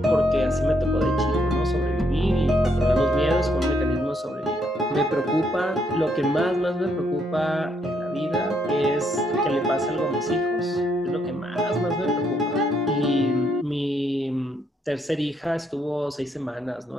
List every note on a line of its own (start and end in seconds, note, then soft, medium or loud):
0.00 0.97 F1 loud
0.00 0.49 F2 medium
0.00 1.33 F3 soft
0.04 1.01 D#5 loud
0.36 0.84 D#4 soft
0.52 0.98 F2 medium
0.85 1.34 D#4 soft
1.01 1.95 C2 medium
1.01 1.46 F2 medium
1.01 1.67 C5 medium
1.18 1.34 G#4 medium
1.34 1.81 F3 soft
1.34 1.49 F4 medium
1.50 1.96 F2 medium
1.50 2.48 F4 loud
1.82 3.27 F3 soft
1.99 2.93 F1 loud
1.99 2.44 F2 medium
2.31 2.79 C5 soft
2.48 2.93 F2 medium
2.48 2.65 D#5 medium
2.65 2.80 F5 medium
2.80 2.95 C5 soft
2.80 3.95 D#5 medium
2.96 3.91 C2 medium
2.96 3.43 F2 medium
2.96 3.94 C5 loud
3.13 3.29 F4 medium
3.29 3.62 F3 soft
3.29 3.46 G#4 medium
3.46 3.91 F2 medium
3.46 3.95 F4 medium
3.62 3.95 D#4 medium
3.95 4.40 F2 medium
3.95 4.27 D#5 medium
4.27 5.92 D#5 soft
4.43 4.89 F2 medium
4.43 4.61 G#4 medium
4.62 4.77 C5 medium
4.75 5.24 F4 soft
4.80 4.93 G#4 medium
4.93 5.38 F2 medium
4.93 5.10 G#4 loud
5.11 5.26 C5 medium
5.24 5.73 F4 soft
5.24 5.41 G#4 medium
5.41 5.86 F2 medium
5.41 5.58 G#4 medium
5.59 5.75 C5 medium
5.73 6.38 F4 soft
5.73 5.89 G#4 medium
5.89 6.35 F2 medium
5.89 6.07 G#4 medium
6.07 6.23 C5 medium
6.23 6.39 G#4 medium
6.37 6.83 F2 medium
6.37 7.36 F4 medium
6.86 7.32 F2 medium
6.86 7.19 F3 soft
7.19 10.58 F3 soft
7.35 7.81 F2 medium
7.83 8.29 F2 medium
7.83 8.15 D#5 medium
8.16 9.77 D#5 soft
8.33 8.78 F2 medium
8.33 8.50 G#4 loud
8.50 8.66 C5 medium
8.64 9.13 F4 soft
8.69 8.83 G#4 medium
8.81 9.27 F2 medium
8.81 8.99 G#4 loud
9.01 9.16 C5 medium
9.13 9.61 F4 soft
9.17 9.32 G#4 medium
9.30 9.75 F2 medium
9.30 9.48 G#4 medium
9.49 9.64 C5 medium
9.61 10.10 F4 soft
9.61 9.80 G#4 loud
9.78 10.24 F2 medium
9.78 9.97 G#4 medium
9.98 10.13 C5 medium
10.11 10.29 F4 soft
10.11 10.29 G#4 medium
10.27 10.72 F2 medium
10.27 11.26 F4 medium
10.59 10.75 F3 soft
10.75 11.20 F2 medium
10.75 11.07 F3 soft
11.07 13.62 F3 soft
11.24 11.69 F2 medium
11.56 11.74 G#4 loud
11.56 11.71 D#5 soft
11.72 12.17 A#2 medium
11.72 11.90 F4 loud
11.90 12.06 G#4 medium
12.04 12.52 D4 soft
12.04 12.23 G#4 medium
12.21 12.66 A#2 medium
12.21 12.39 F4 medium
12.40 12.54 G#4 loud
12.52 13.01 D4 soft
12.52 12.71 G#4 loud
12.70 13.15 A#2 medium
12.70 12.87 F4 medium
12.87 13.03 G#4 loud
13.02 13.62 D4 soft
13.02 13.62 F4 loud
13.19 13.62 A#2 medium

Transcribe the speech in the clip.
porque así me tocó de chico, ¿no? Sobrevivir y controlar los miedos con un mecanismo de sobrevida. Me preocupa, lo que más, más me preocupa en la vida es que le pase algo a mis hijos. Es lo que más, más me preocupa. Y mi tercera hija estuvo seis semanas, ¿no?